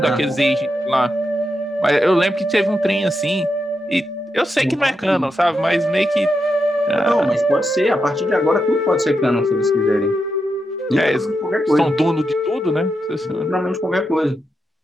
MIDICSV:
0, 0, Header, 1, 3, 480
1, 0, Start_track
1, 0, Tempo, 500000
1, 13797, End_track
2, 0, Start_track
2, 0, Title_t, "Native American-style wooden flute"
2, 0, Program_c, 0, 77
2, 0, Note_on_c, 0, 72, 60
2, 100, Note_off_c, 0, 72, 0
2, 372, Note_on_c, 0, 74, 61
2, 3818, Note_off_c, 0, 74, 0
2, 5309, Note_on_c, 0, 74, 83
2, 7205, Note_on_c, 0, 72, 68
2, 7220, Note_off_c, 0, 74, 0
2, 7539, Note_on_c, 0, 69, 75
2, 7553, Note_off_c, 0, 72, 0
2, 8811, Note_on_c, 0, 67, 68
2, 8825, Note_off_c, 0, 69, 0
2, 10176, Note_off_c, 0, 67, 0
2, 10358, Note_on_c, 0, 72, 42
2, 10451, Note_on_c, 0, 69, 61
2, 10466, Note_off_c, 0, 72, 0
2, 13499, Note_off_c, 0, 69, 0
2, 13797, End_track
3, 0, Start_track
3, 0, Title_t, "Singing bowl"
3, 0, Program_c, 1, 14
3, 0, Note_on_c, 1, 57, 44
3, 2959, Note_off_c, 1, 57, 0
3, 13797, End_track
0, 0, End_of_file